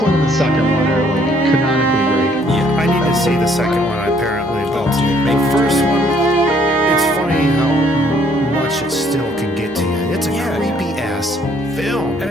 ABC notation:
X:1
M:3/4
L:1/8
Q:1/4=74
K:Dblyd
V:1 name="Violin"
G F E2 G2 | A B A F A2 | [K:Bbdor] B A4- A | G B A G G2 |
F A B A G F |]
V:2 name="Grand piano"
E,, E G, E G E | D,, F F, F A F | [K:Bbdor] D,, F F, F B F | E,, E G, E B E |
F,, E C E D,, [FB] |]
V:3 name="Cello"
C3 D C2 | F,4- F, z | [K:Bbdor] D3 F E2 | D3 E D A, |
B,3 C D2 |]